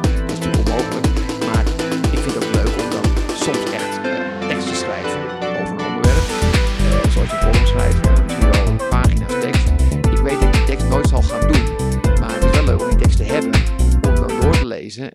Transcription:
Already playing: E3, riser
0.04 A2 C4 E4 A4 B4, kick, snare, closed hi-hat, shaker
0.16 shaker
0.29 snare, closed hi-hat, shaker
0.41 C4 E4 A4 B4, shaker
0.54 kick, snare, closed hi-hat, shaker
0.66 C4 E4 A4 D5, snare, shaker
0.79 snare, closed hi-hat, shaker
0.92 snare, shaker
1.04 C4 E4 A4 B4, kick, snare, closed hi-hat, shaker
1.17 snare, shaker
1.29 snare, closed hi-hat, shaker
1.41 C4 E4 A4 B4, snare, shaker
1.54 kick, snare, closed hi-hat, shaker
1.67 snare, shaker
1.79 C4 E4 A4 B4, snare, closed hi-hat, shaker
1.92 snare, shaker
2.04 G2 G3 B3 D4 G4 A4 B4, kick, snare, closed hi-hat, shaker
2.16 snare, shaker
2.29 snare, open hi-hat, shaker
2.41 D4 G4 A4 B4, snare, shaker
2.54 kick, snare, closed hi-hat, shaker
2.66 D4 G4 A4 B4, snare, shaker
2.79 snare, open hi-hat, shaker
2.92 snare, shaker
3.04 D4 G4 A4 D5, kick, snare, closed hi-hat, shaker
3.17 snare, shaker
3.29 snare, open hi-hat, shaker
3.41 D4 G4 A4 B4, snare, shaker
3.54 snare, closed hi-hat, shaker
3.67 snare, shaker
3.79 D4 G4 A4 B4, open hi-hat, shaker
3.92 shaker
4.04 F2 F3 C4 F4 A4 C5
4.41 C4 F4 A4 D5
4.67 C4 F4 A4 C5
5.04 B2 F#3 D4 F#4 A4 B4
5.29 F#5
5.41 D4 F#4 A4 D5
5.54 A5
5.79 D4 F#4 A4 D5 B5
6.04 E1 E3 G3 B3 E4 G4 B4, kick, closed hi-hat, crash, downlifter, shaker
6.17 closed hi-hat, shaker
6.29 G3 B3 E4 G4 A4 B4, open hi-hat, shaker
6.41 E1 G3 B3 E4 G4 D5, closed hi-hat, shaker
6.54 B4, kick, clap, closed hi-hat, shaker
6.67 closed hi-hat, shaker
6.79 G1, open hi-hat, shaker
6.92 D5, closed hi-hat, shaker
7.04 kick, closed hi-hat, shaker
7.17 B1, closed hi-hat, shaker
7.29 E5, open hi-hat, shaker
7.42 E1, closed hi-hat, shaker
7.54 G1 B4, kick, clap, closed hi-hat, shaker
7.66 closed hi-hat, shaker
7.79 E1, open hi-hat, shaker
7.92 closed hi-hat, shaker
8.04 A1 C3 A3 B3 C4 E4 A4 B4 C5, kick, closed hi-hat, shaker
8.16 closed hi-hat, shaker
8.29 B3 C4 E4 A4 D5, open hi-hat, shaker
8.41 A1 B3 C4 E4 A4 D5, closed hi-hat, shaker
8.54 A2, kick, clap, closed hi-hat, shaker
8.67 A2, closed hi-hat, shaker
8.79 C5, open hi-hat, shaker
8.92 A1, closed hi-hat, shaker
9.04 A1, kick, closed hi-hat, shaker
9.17 closed hi-hat, shaker
9.29 B3 C4 E4 A4 B4, open hi-hat, shaker
9.42 closed hi-hat, shaker
9.54 kick, clap, closed hi-hat, shaker
9.67 D2, closed hi-hat, shaker
9.79 C2, open hi-hat, shaker
9.92 D2, closed hi-hat, shaker
10.04 G1 G3 B3 D4 G4 A4 B4, kick, closed hi-hat, shaker
10.17 closed hi-hat, shaker
10.29 B3 D4 G4 A4 B4, open hi-hat, shaker
10.41 G1 B3 D4 G4 A4 D5, closed hi-hat, shaker
10.54 A4, kick, clap, closed hi-hat, shaker
10.67 closed hi-hat, shaker
10.79 A1, open hi-hat, shaker
10.91 B4, closed hi-hat, shaker
11.04 kick, closed hi-hat, shaker
11.17 D2, closed hi-hat, shaker
11.29 D5, open hi-hat, shaker
11.42 G1, closed hi-hat, shaker
11.54 A1 A4, kick, clap, closed hi-hat, shaker
11.67 closed hi-hat, shaker
11.79 C2, open hi-hat, shaker
11.92 closed hi-hat, shaker
12.04 F1 A3 C4 F4 A4 B4 C5, kick, closed hi-hat, shaker
12.17 closed hi-hat, shaker
12.29 A3 C4 F4 A4 C5, open hi-hat, shaker
12.41 F1 A3 C4 F4 A4 C5, closed hi-hat, shaker
12.54 F2, kick, clap, closed hi-hat, shaker
12.67 F2, closed hi-hat, shaker
12.79 B4, open hi-hat, shaker
12.92 F1, closed hi-hat, shaker
13.04 F1, kick, closed hi-hat, shaker
13.17 closed hi-hat, shaker
13.29 A3 C4 F4 A4 C5, open hi-hat, shaker
13.42 closed hi-hat, shaker
13.54 A1, kick, clap, closed hi-hat, shaker
13.66 closed hi-hat, shaker
13.79 B1, open hi-hat, shaker
13.92 closed hi-hat, shaker
14.04 E1 E3 G3 B3 E4 G4 B4, kick, closed hi-hat, shaker
14.17 closed hi-hat, shaker
14.29 G3 B3 E4 G4 A4, open hi-hat, shaker
14.41 E1 G3 B3 E4 G4 B4, closed hi-hat, shaker
14.54 B4, kick, clap, closed hi-hat, shaker

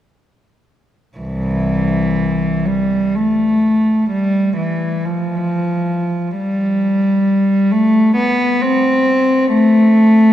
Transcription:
1.18 C2 E3
2.65 G3
3.15 A3
4.11 G3
4.57 E3
5.05 F3
6.39 G3
7.71 A3
8.17 B3
8.61 C4
9.54 A3

